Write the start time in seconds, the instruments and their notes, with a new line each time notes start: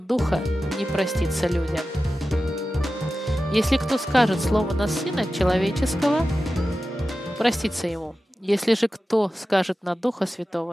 0.18 analog synth bass D#2, grand piano G3 D4 D#4 A#4, alto saxophone A#4, kick, closed hi-hat
0.35 closed hi-hat
0.45 kick, closed hi-hat
0.62 analog synth bass D2, closed hi-hat
0.72 alto saxophone C5, snare, clap, closed hi-hat
0.88 analog synth bass D#2, closed hi-hat
0.98 closed hi-hat
1.15 analog synth bass D2, kick, closed hi-hat
1.25 analog synth bass D#2, alto saxophone A#4, closed hi-hat
1.42 closed hi-hat
1.51 kick, closed hi-hat
1.68 analog synth bass D#2, closed hi-hat
1.78 snare, clap, closed hi-hat
1.95 analog synth bass D2, kick, closed hi-hat
2.04 analog synth bass C#2, kick, open hi-hat
2.21 analog synth bass D2, snare, closed hi-hat
2.31 analog synth bass D#2, grand piano G3 D4 D#4 A#4, alto saxophone A#4, kick, closed hi-hat
2.47 closed hi-hat
2.58 closed hi-hat
2.74 analog synth bass D2, kick, closed hi-hat
2.80 alto saxophone D5, snare, closed hi-hat
2.85 alto saxophone C5, clap
3.01 analog synth bass D#2, closed hi-hat
3.11 closed hi-hat
3.27 analog synth bass D2, kick, closed hi-hat
3.37 analog synth bass D#2, alto saxophone D5, closed hi-hat
3.54 closed hi-hat
3.64 kick, closed hi-hat
3.80 analog synth bass D#2, closed hi-hat
3.90 snare, clap, closed hi-hat
4.07 analog synth bass D2, closed hi-hat
4.17 analog synth bass D#2, grand piano G3 D4 D#4 A4, open hi-hat
4.33 analog synth bass E2, snare, closed hi-hat
4.43 analog synth bass F2, string section C3 D#3 F3 A#3 D#4, grand piano F3 C4 D#4 A#4, kick, closed hi-hat
4.60 closed hi-hat
4.70 kick, closed hi-hat
4.87 analog synth bass D#2, closed hi-hat
4.96 snare, clap, closed hi-hat
5.13 analog synth bass F2, closed hi-hat
5.23 closed hi-hat
5.40 analog synth bass D#2, kick, closed hi-hat
5.50 analog synth bass F2, closed hi-hat
5.67 closed hi-hat
5.76 kick, closed hi-hat
5.93 analog synth bass F2, closed hi-hat
6.03 snare, clap, closed hi-hat
6.19 analog synth bass D#2, kick, closed hi-hat
6.29 analog synth bass D#2, kick, open hi-hat
6.46 analog synth bass E2, snare, closed hi-hat
6.55 analog synth bass F2, grand piano F3 C4 D#4 A#4, alto saxophone A#4, string section D5, kick, closed hi-hat
6.72 closed hi-hat
6.83 closed hi-hat
6.99 analog synth bass D#2, kick, closed hi-hat
7.09 alto saxophone C5, snare, clap, closed hi-hat
7.26 analog synth bass F2, closed hi-hat
7.36 open hi-hat
7.52 analog synth bass D#2, alto saxophone A4, kick, closed hi-hat
7.62 analog synth bass F2, alto saxophone A#4, closed hi-hat
7.79 closed hi-hat
7.89 kick, snare, closed hi-hat
8.05 analog synth bass F2, kick, closed hi-hat
8.42 grand piano F3 C4 D#4 A#4